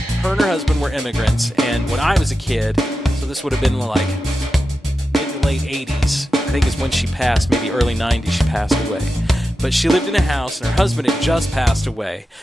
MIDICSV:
0, 0, Header, 1, 3, 480
1, 0, Start_track
1, 0, Tempo, 594648
1, 1745, Time_signature, 4, 2, 24, 8
1, 9661, End_track
2, 0, Start_track
2, 0, Title_t, "Fingered electric bass"
2, 0, Program_c, 0, 33
2, 70, Note_on_c, 0, 34, 89
2, 315, Note_off_c, 0, 34, 0
2, 548, Note_on_c, 0, 36, 81
2, 711, Note_off_c, 0, 36, 0
2, 913, Note_on_c, 0, 34, 81
2, 992, Note_off_c, 0, 34, 0
2, 1030, Note_on_c, 0, 46, 88
2, 1193, Note_off_c, 0, 46, 0
2, 1391, Note_on_c, 0, 34, 82
2, 1471, Note_off_c, 0, 34, 0
2, 1513, Note_on_c, 0, 30, 82
2, 1592, Note_off_c, 0, 30, 0
2, 1632, Note_on_c, 0, 31, 74
2, 1712, Note_off_c, 0, 31, 0
2, 1747, Note_on_c, 0, 32, 89
2, 1910, Note_off_c, 0, 32, 0
2, 1990, Note_on_c, 0, 32, 86
2, 2235, Note_off_c, 0, 32, 0
2, 2466, Note_on_c, 0, 36, 80
2, 2630, Note_off_c, 0, 36, 0
2, 2828, Note_on_c, 0, 32, 82
2, 2909, Note_off_c, 0, 32, 0
2, 2946, Note_on_c, 0, 44, 91
2, 3110, Note_off_c, 0, 44, 0
2, 3185, Note_on_c, 0, 42, 86
2, 3349, Note_off_c, 0, 42, 0
2, 3426, Note_on_c, 0, 36, 80
2, 3590, Note_off_c, 0, 36, 0
2, 3668, Note_on_c, 0, 37, 97
2, 3831, Note_off_c, 0, 37, 0
2, 3909, Note_on_c, 0, 37, 85
2, 4154, Note_off_c, 0, 37, 0
2, 4386, Note_on_c, 0, 39, 86
2, 4549, Note_off_c, 0, 39, 0
2, 4754, Note_on_c, 0, 37, 90
2, 4832, Note_off_c, 0, 37, 0
2, 4867, Note_on_c, 0, 49, 82
2, 5030, Note_off_c, 0, 49, 0
2, 5232, Note_on_c, 0, 37, 83
2, 5311, Note_off_c, 0, 37, 0
2, 5346, Note_on_c, 0, 29, 88
2, 5427, Note_off_c, 0, 29, 0
2, 5468, Note_on_c, 0, 28, 83
2, 5549, Note_off_c, 0, 28, 0
2, 5590, Note_on_c, 0, 29, 102
2, 5752, Note_off_c, 0, 29, 0
2, 5829, Note_on_c, 0, 29, 83
2, 6074, Note_off_c, 0, 29, 0
2, 6304, Note_on_c, 0, 29, 80
2, 6468, Note_off_c, 0, 29, 0
2, 6672, Note_on_c, 0, 41, 75
2, 6751, Note_off_c, 0, 41, 0
2, 6785, Note_on_c, 0, 39, 84
2, 6866, Note_off_c, 0, 39, 0
2, 6913, Note_on_c, 0, 36, 76
2, 6991, Note_off_c, 0, 36, 0
2, 7027, Note_on_c, 0, 35, 92
2, 7108, Note_off_c, 0, 35, 0
2, 7266, Note_on_c, 0, 32, 78
2, 7347, Note_off_c, 0, 32, 0
2, 7385, Note_on_c, 0, 33, 86
2, 7466, Note_off_c, 0, 33, 0
2, 7504, Note_on_c, 0, 34, 90
2, 7668, Note_off_c, 0, 34, 0
2, 7741, Note_on_c, 0, 34, 86
2, 7988, Note_off_c, 0, 34, 0
2, 8219, Note_on_c, 0, 36, 78
2, 8385, Note_off_c, 0, 36, 0
2, 8584, Note_on_c, 0, 34, 77
2, 8665, Note_off_c, 0, 34, 0
2, 8698, Note_on_c, 0, 46, 91
2, 8864, Note_off_c, 0, 46, 0
2, 9062, Note_on_c, 0, 34, 84
2, 9144, Note_off_c, 0, 34, 0
2, 9187, Note_on_c, 0, 30, 78
2, 9267, Note_off_c, 0, 30, 0
2, 9305, Note_on_c, 0, 31, 78
2, 9386, Note_off_c, 0, 31, 0
2, 9421, Note_on_c, 0, 32, 84
2, 9586, Note_off_c, 0, 32, 0
2, 9661, End_track
3, 0, Start_track
3, 0, Title_t, "Drums"
3, 73, Note_on_c, 9, 42, 64
3, 154, Note_off_c, 9, 42, 0
3, 190, Note_on_c, 9, 42, 45
3, 270, Note_off_c, 9, 42, 0
3, 320, Note_on_c, 9, 38, 110
3, 401, Note_off_c, 9, 38, 0
3, 436, Note_on_c, 9, 42, 43
3, 516, Note_off_c, 9, 42, 0
3, 547, Note_on_c, 9, 36, 86
3, 550, Note_on_c, 9, 46, 70
3, 627, Note_off_c, 9, 36, 0
3, 631, Note_off_c, 9, 46, 0
3, 674, Note_on_c, 9, 42, 55
3, 754, Note_off_c, 9, 42, 0
3, 791, Note_on_c, 9, 42, 78
3, 872, Note_off_c, 9, 42, 0
3, 913, Note_on_c, 9, 42, 47
3, 921, Note_on_c, 9, 38, 33
3, 994, Note_off_c, 9, 42, 0
3, 1002, Note_off_c, 9, 38, 0
3, 1028, Note_on_c, 9, 36, 80
3, 1035, Note_on_c, 9, 42, 56
3, 1108, Note_off_c, 9, 36, 0
3, 1115, Note_off_c, 9, 42, 0
3, 1157, Note_on_c, 9, 42, 51
3, 1237, Note_off_c, 9, 42, 0
3, 1278, Note_on_c, 9, 38, 99
3, 1359, Note_off_c, 9, 38, 0
3, 1392, Note_on_c, 9, 42, 52
3, 1473, Note_off_c, 9, 42, 0
3, 1511, Note_on_c, 9, 46, 65
3, 1519, Note_on_c, 9, 38, 30
3, 1591, Note_off_c, 9, 46, 0
3, 1599, Note_off_c, 9, 38, 0
3, 1628, Note_on_c, 9, 42, 51
3, 1708, Note_off_c, 9, 42, 0
3, 1747, Note_on_c, 9, 36, 101
3, 1749, Note_on_c, 9, 42, 95
3, 1827, Note_off_c, 9, 36, 0
3, 1830, Note_off_c, 9, 42, 0
3, 1869, Note_on_c, 9, 42, 48
3, 1950, Note_off_c, 9, 42, 0
3, 1994, Note_on_c, 9, 42, 61
3, 2075, Note_off_c, 9, 42, 0
3, 2109, Note_on_c, 9, 42, 45
3, 2189, Note_off_c, 9, 42, 0
3, 2243, Note_on_c, 9, 38, 113
3, 2323, Note_off_c, 9, 38, 0
3, 2355, Note_on_c, 9, 42, 45
3, 2436, Note_off_c, 9, 42, 0
3, 2467, Note_on_c, 9, 36, 84
3, 2472, Note_on_c, 9, 46, 70
3, 2548, Note_off_c, 9, 36, 0
3, 2553, Note_off_c, 9, 46, 0
3, 2592, Note_on_c, 9, 42, 53
3, 2672, Note_off_c, 9, 42, 0
3, 2711, Note_on_c, 9, 42, 77
3, 2792, Note_off_c, 9, 42, 0
3, 2832, Note_on_c, 9, 42, 47
3, 2840, Note_on_c, 9, 38, 36
3, 2913, Note_off_c, 9, 42, 0
3, 2920, Note_off_c, 9, 38, 0
3, 2947, Note_on_c, 9, 36, 82
3, 2953, Note_on_c, 9, 42, 59
3, 3027, Note_off_c, 9, 36, 0
3, 3033, Note_off_c, 9, 42, 0
3, 3075, Note_on_c, 9, 42, 52
3, 3156, Note_off_c, 9, 42, 0
3, 3194, Note_on_c, 9, 38, 96
3, 3275, Note_off_c, 9, 38, 0
3, 3310, Note_on_c, 9, 42, 54
3, 3391, Note_off_c, 9, 42, 0
3, 3426, Note_on_c, 9, 46, 69
3, 3434, Note_on_c, 9, 38, 31
3, 3507, Note_off_c, 9, 46, 0
3, 3515, Note_off_c, 9, 38, 0
3, 3550, Note_on_c, 9, 42, 47
3, 3557, Note_on_c, 9, 38, 30
3, 3630, Note_off_c, 9, 42, 0
3, 3638, Note_off_c, 9, 38, 0
3, 3666, Note_on_c, 9, 36, 94
3, 3668, Note_on_c, 9, 42, 94
3, 3747, Note_off_c, 9, 36, 0
3, 3749, Note_off_c, 9, 42, 0
3, 3789, Note_on_c, 9, 42, 47
3, 3870, Note_off_c, 9, 42, 0
3, 3912, Note_on_c, 9, 42, 65
3, 3992, Note_off_c, 9, 42, 0
3, 4024, Note_on_c, 9, 42, 44
3, 4105, Note_off_c, 9, 42, 0
3, 4155, Note_on_c, 9, 38, 108
3, 4236, Note_off_c, 9, 38, 0
3, 4269, Note_on_c, 9, 42, 48
3, 4349, Note_off_c, 9, 42, 0
3, 4385, Note_on_c, 9, 36, 90
3, 4386, Note_on_c, 9, 46, 66
3, 4465, Note_off_c, 9, 36, 0
3, 4466, Note_off_c, 9, 46, 0
3, 4508, Note_on_c, 9, 42, 57
3, 4589, Note_off_c, 9, 42, 0
3, 4625, Note_on_c, 9, 42, 81
3, 4705, Note_off_c, 9, 42, 0
3, 4742, Note_on_c, 9, 42, 47
3, 4749, Note_on_c, 9, 38, 36
3, 4822, Note_off_c, 9, 42, 0
3, 4830, Note_off_c, 9, 38, 0
3, 4864, Note_on_c, 9, 36, 84
3, 4865, Note_on_c, 9, 42, 59
3, 4945, Note_off_c, 9, 36, 0
3, 4945, Note_off_c, 9, 42, 0
3, 4984, Note_on_c, 9, 42, 52
3, 5065, Note_off_c, 9, 42, 0
3, 5113, Note_on_c, 9, 38, 93
3, 5194, Note_off_c, 9, 38, 0
3, 5225, Note_on_c, 9, 42, 53
3, 5306, Note_off_c, 9, 42, 0
3, 5344, Note_on_c, 9, 46, 66
3, 5345, Note_on_c, 9, 36, 99
3, 5352, Note_on_c, 9, 38, 29
3, 5424, Note_off_c, 9, 46, 0
3, 5425, Note_off_c, 9, 36, 0
3, 5432, Note_off_c, 9, 38, 0
3, 5466, Note_on_c, 9, 42, 50
3, 5474, Note_on_c, 9, 38, 32
3, 5547, Note_off_c, 9, 42, 0
3, 5555, Note_off_c, 9, 38, 0
3, 5584, Note_on_c, 9, 42, 86
3, 5665, Note_off_c, 9, 42, 0
3, 5701, Note_on_c, 9, 42, 50
3, 5782, Note_off_c, 9, 42, 0
3, 5825, Note_on_c, 9, 42, 61
3, 5905, Note_off_c, 9, 42, 0
3, 5940, Note_on_c, 9, 42, 44
3, 5944, Note_on_c, 9, 36, 76
3, 6021, Note_off_c, 9, 42, 0
3, 6025, Note_off_c, 9, 36, 0
3, 6072, Note_on_c, 9, 38, 110
3, 6152, Note_off_c, 9, 38, 0
3, 6188, Note_on_c, 9, 42, 43
3, 6269, Note_off_c, 9, 42, 0
3, 6304, Note_on_c, 9, 36, 88
3, 6304, Note_on_c, 9, 46, 68
3, 6384, Note_off_c, 9, 36, 0
3, 6385, Note_off_c, 9, 46, 0
3, 6424, Note_on_c, 9, 42, 54
3, 6505, Note_off_c, 9, 42, 0
3, 6543, Note_on_c, 9, 42, 79
3, 6546, Note_on_c, 9, 36, 83
3, 6624, Note_off_c, 9, 42, 0
3, 6627, Note_off_c, 9, 36, 0
3, 6665, Note_on_c, 9, 42, 46
3, 6673, Note_on_c, 9, 38, 38
3, 6746, Note_off_c, 9, 42, 0
3, 6753, Note_off_c, 9, 38, 0
3, 6784, Note_on_c, 9, 36, 87
3, 6787, Note_on_c, 9, 42, 57
3, 6865, Note_off_c, 9, 36, 0
3, 6867, Note_off_c, 9, 42, 0
3, 6908, Note_on_c, 9, 42, 47
3, 6989, Note_off_c, 9, 42, 0
3, 7032, Note_on_c, 9, 38, 99
3, 7113, Note_off_c, 9, 38, 0
3, 7147, Note_on_c, 9, 42, 52
3, 7228, Note_off_c, 9, 42, 0
3, 7261, Note_on_c, 9, 46, 69
3, 7342, Note_off_c, 9, 46, 0
3, 7383, Note_on_c, 9, 42, 51
3, 7464, Note_off_c, 9, 42, 0
3, 7502, Note_on_c, 9, 42, 90
3, 7504, Note_on_c, 9, 36, 105
3, 7583, Note_off_c, 9, 42, 0
3, 7584, Note_off_c, 9, 36, 0
3, 7623, Note_on_c, 9, 42, 49
3, 7703, Note_off_c, 9, 42, 0
3, 7745, Note_on_c, 9, 42, 62
3, 7826, Note_off_c, 9, 42, 0
3, 7856, Note_on_c, 9, 42, 46
3, 7937, Note_off_c, 9, 42, 0
3, 7989, Note_on_c, 9, 38, 111
3, 8070, Note_off_c, 9, 38, 0
3, 8102, Note_on_c, 9, 42, 45
3, 8183, Note_off_c, 9, 42, 0
3, 8218, Note_on_c, 9, 46, 73
3, 8220, Note_on_c, 9, 36, 96
3, 8299, Note_off_c, 9, 46, 0
3, 8301, Note_off_c, 9, 36, 0
3, 8340, Note_on_c, 9, 42, 58
3, 8421, Note_off_c, 9, 42, 0
3, 8457, Note_on_c, 9, 42, 76
3, 8538, Note_off_c, 9, 42, 0
3, 8578, Note_on_c, 9, 42, 45
3, 8586, Note_on_c, 9, 38, 37
3, 8659, Note_off_c, 9, 42, 0
3, 8667, Note_off_c, 9, 38, 0
3, 8695, Note_on_c, 9, 42, 61
3, 8699, Note_on_c, 9, 36, 83
3, 8776, Note_off_c, 9, 42, 0
3, 8780, Note_off_c, 9, 36, 0
3, 8819, Note_on_c, 9, 42, 51
3, 8900, Note_off_c, 9, 42, 0
3, 8943, Note_on_c, 9, 38, 107
3, 9024, Note_off_c, 9, 38, 0
3, 9058, Note_on_c, 9, 42, 52
3, 9139, Note_off_c, 9, 42, 0
3, 9176, Note_on_c, 9, 46, 63
3, 9256, Note_off_c, 9, 46, 0
3, 9300, Note_on_c, 9, 42, 50
3, 9381, Note_off_c, 9, 42, 0
3, 9419, Note_on_c, 9, 42, 92
3, 9420, Note_on_c, 9, 36, 99
3, 9500, Note_off_c, 9, 42, 0
3, 9501, Note_off_c, 9, 36, 0
3, 9537, Note_on_c, 9, 42, 45
3, 9618, Note_off_c, 9, 42, 0
3, 9661, End_track
0, 0, End_of_file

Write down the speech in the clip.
her and her husband were immigrants. And when I was a kid, so this would have been like mid to late 80s i think is when she passed maybe early 90s she passed away. But she lived in a house and her husband had just passed away.